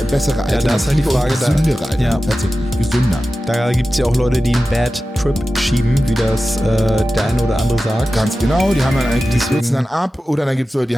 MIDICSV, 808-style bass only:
0, 0, Header, 1, 2, 480
1, 0, Start_track
1, 0, Key_signature, -2, "minor"
1, 0, Tempo, 405405
1, 586, Time_signature, 4, 2, 24, 8
1, 11372, End_track
2, 0, Start_track
2, 0, Title_t, "808-style bass"
2, 0, Program_c, 0, 38
2, 0, Note_on_c, 0, 31, 107
2, 538, Note_off_c, 0, 31, 0
2, 586, Note_on_c, 0, 31, 101
2, 826, Note_on_c, 0, 50, 99
2, 843, Note_off_c, 0, 31, 0
2, 947, Note_off_c, 0, 50, 0
2, 954, Note_on_c, 0, 31, 97
2, 1292, Note_off_c, 0, 31, 0
2, 1307, Note_on_c, 0, 31, 105
2, 1537, Note_off_c, 0, 31, 0
2, 1786, Note_on_c, 0, 31, 105
2, 2016, Note_off_c, 0, 31, 0
2, 2267, Note_on_c, 0, 31, 104
2, 2497, Note_off_c, 0, 31, 0
2, 2506, Note_on_c, 0, 31, 103
2, 2745, Note_on_c, 0, 38, 97
2, 2763, Note_off_c, 0, 31, 0
2, 2866, Note_off_c, 0, 38, 0
2, 2873, Note_on_c, 0, 31, 99
2, 3211, Note_off_c, 0, 31, 0
2, 3226, Note_on_c, 0, 34, 102
2, 3917, Note_off_c, 0, 34, 0
2, 4427, Note_on_c, 0, 31, 111
2, 4779, Note_off_c, 0, 31, 0
2, 4792, Note_on_c, 0, 31, 100
2, 5032, Note_on_c, 0, 32, 98
2, 5050, Note_off_c, 0, 31, 0
2, 5140, Note_off_c, 0, 32, 0
2, 5145, Note_on_c, 0, 31, 107
2, 5625, Note_on_c, 0, 34, 98
2, 5643, Note_off_c, 0, 31, 0
2, 5746, Note_off_c, 0, 34, 0
2, 6106, Note_on_c, 0, 31, 100
2, 6336, Note_off_c, 0, 31, 0
2, 6346, Note_on_c, 0, 31, 111
2, 6698, Note_off_c, 0, 31, 0
2, 6713, Note_on_c, 0, 31, 104
2, 6952, Note_on_c, 0, 29, 97
2, 6970, Note_off_c, 0, 31, 0
2, 7060, Note_off_c, 0, 29, 0
2, 7066, Note_on_c, 0, 31, 103
2, 8219, Note_off_c, 0, 31, 0
2, 8266, Note_on_c, 0, 31, 102
2, 8505, Note_on_c, 0, 50, 93
2, 8523, Note_off_c, 0, 31, 0
2, 8626, Note_off_c, 0, 50, 0
2, 8632, Note_on_c, 0, 31, 103
2, 8971, Note_off_c, 0, 31, 0
2, 8985, Note_on_c, 0, 31, 107
2, 9216, Note_off_c, 0, 31, 0
2, 9466, Note_on_c, 0, 31, 104
2, 9696, Note_off_c, 0, 31, 0
2, 9945, Note_on_c, 0, 31, 101
2, 10176, Note_off_c, 0, 31, 0
2, 10186, Note_on_c, 0, 31, 109
2, 10425, Note_on_c, 0, 38, 97
2, 10443, Note_off_c, 0, 31, 0
2, 10546, Note_off_c, 0, 38, 0
2, 10553, Note_on_c, 0, 31, 101
2, 10892, Note_off_c, 0, 31, 0
2, 10905, Note_on_c, 0, 34, 105
2, 11136, Note_off_c, 0, 34, 0
2, 11372, End_track
0, 0, End_of_file